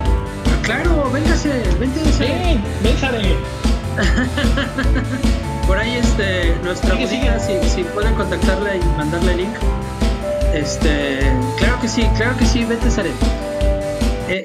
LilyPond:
<<
  \new Staff \with { instrumentName = "Soft synth lead" } { \time 4/4 \key g \major \tempo 4 = 150 r1 | r1 | r1 | r1 |
r4 e''4 d''8 d''8 b'8 b'8 | a'2. r4 | r4 e''8 d''4 d''8 b'4 | a'2. r4 |
r4 e''8 d''4 d''8 b'4 | }
  \new Staff \with { instrumentName = "Synth keys" } { \time 4/4 \key g \major << { r1 | r1 | r1 | r1 |
r1 | r1 | r1 | r4. cis''8 e''8 g''8 a''8 b''8 |
r1 | } \\ { <d' g' b'>1 | <d' fis' c''>2~ <d' fis' c''>8 <d' fis' a'>4. | <e' g' c''>1 | <e' a' cis''>2. <e' a' cis''>4 |
<d' g' b'>1 | <d' fis' c''>1 | <e' g' c''>2~ <e' g' c''>8 <c' e' g'>4. | <e' a' cis''>2. <e' a' b'>4 |
<d' g' b'>1 | } >> }
  \new Staff \with { instrumentName = "Clean electric guitar" } { \time 4/4 \key g \major g8 d'8 b8 g'8 b8 d'8 b8 d'8 | fis8 d'8 c'8 a'8 c'8 c'16 d'16 c'8 d'8 | g8 d'16 e'16 c'8 g'8 c'8 d'16 e'16 c'8 d'16 e'16 | cis'8 d'16 e'16 cis'8 a'8 cis'8 e'8 cis'8 e'8 |
<b g'>8 b8 g'8 d'8 g'8 b8 g'8 d'8 | <fis a'>8 c'8 a'8 d'8 a'8 c'8 a'8 d'8 | <g g'>8 c'8 g'8 e'8 g'8 c'8 g'8 e'8 | <cis' a'>8 cis'8 a'8 e'8 a'8 cis'8 g'16 a'16 e'8 |
<b g'>8 b8 g'8 d'8 g'8 b8 g'8 d'8 | }
  \new Staff \with { instrumentName = "Overdriven electric guitar" } { \time 4/4 \key g \major <g d' g' b'>8 <d' g' b'>8 <g d' g' b'>8 <d' g' b'>8 <g d' g' b'>8 <d' g' b'>8 <g d' g' b'>8 <d' g' b'>8 | <d a c' fis' c''>8 <c' fis' c''>8 <a c' fis' c''>8 <c' fis' c''>8 <d a c' fis' c''>8 <c' fis' c''>8 <a c' fis' c''>8 <c' fis' c''>8 | <c e g c' e' c''>8 <g c' e' c''>8 <g c' e' c''>8 <g c' e' c''>8 <c e g c' e' c''>8 <g c' e' c''>8 <g c' e' c''>8 <g c' e' c''>8 | <a, e a cis' e' cis''>8 <a cis' e' cis''>8 <a cis' e' cis''>8 <a cis' e' cis''>8 <a, e a cis' e' cis''>8 <a cis' e' cis''>8 <a cis' e' cis''>8 <a cis' e' cis''>8 |
<g d' g' b'>8 <d' g' b'>8 <g d' g' b'>8 <d' g' b'>8 <g d' g' b'>8 <d' g' b'>8 <g d' g' b'>8 <d' g' b'>8 | <d a c' fis' a'>8 <c' fis' a'>8 <d a c' fis' a'>8 <c' fis' a'>8 <a c' fis' a'>8 <c' fis' a'>8 <d a c' fis' a'>8 <c' fis' a'>8 | <c e g c' e' c''>8 <g c' e' c''>8 <c e g c' e' c''>8 <g c' e' c''>8 <g c' e' c''>8 <g c' e' c''>8 <c e g c' e' c''>8 <g c' e' c''>8 | <a, e a cis' e' a'>8 <a cis' e' a'>8 <a, e a cis' e' a'>8 <a cis' e' a'>8 <a cis' e' a'>8 <a cis' e' a'>8 <a, e a cis' e' a'>8 <a cis' e' a'>8 |
<g d' g' b'>8 <d' g' b'>8 <g d' g' b'>8 <d' g' b'>8 <g d' g' b'>8 <d' g' b'>8 <g d' g' b'>8 <d' g' b'>8 | }
  \new Staff \with { instrumentName = "Picked electric bass" } { \clef bass \time 4/4 \key g \major g,,4 d,8 b,,4 a,,8 b,,8 c,8 | d,4 a,,8 fis,,4 e,,8 fis,,8 b,,8 | c,4 g,,8 fis,,4 e,,8 fis,,8 g,,8 | a,,4 e,8 cis,4 b,,8 cis,8 fis,,8 |
g,,2 g,8 g,,4 r8 | d,2 d8 d,4 r8 | c,2 c8 c,4 r8 | a,,2 a,8 a,,4 r8 |
g,,2 g,8 g,,4 b,,8 | }
  \new DrumStaff \with { instrumentName = "Drums" } \drummode { \time 4/4 <hh bd>8 hho8 <hh bd sn>8 hho8 <hh bd>8 hho8 <hh bd sn>8 hho8 | <hh bd>8 hho8 <hh bd sn>8 hho8 <hh bd>8 hho8 <hh bd sn>8 hho8 | <hh bd>8 hho8 <hh bd sn>8 hho8 <hh bd>8 hho8 <hh bd sn>8 hho8 | <hh bd>8 hho8 <hh bd sn>8 hho8 <hh bd>8 hho8 <hh bd sn>8 hho8 |
<hh bd>8 hho8 <hh bd sn>8 hho8 <hh bd>8 hho8 <hh bd sn>8 hho8 | <hh bd>8 hho8 <hh bd sn>8 hho8 <hh bd>8 hho8 <hh bd sn>8 hho8 | <hh bd>8 hho8 <hh bd sn>8 hho8 <hh bd>8 hho8 <hh bd sn>8 hho8 | <hh bd>8 hho8 <hh bd sn>8 hho8 <hh bd>8 hho8 <hh bd sn>8 hho8 |
<hh bd>8 hho8 <hh bd sn>8 hho8 <hh bd>8 hho8 <hh bd sn>8 hho8 | }
>>